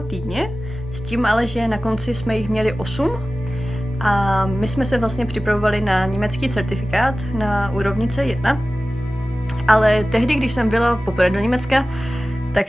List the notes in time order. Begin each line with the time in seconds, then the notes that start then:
Already playing: B1 B2 F#3 B3 A4
0.68 D4
7.12 E4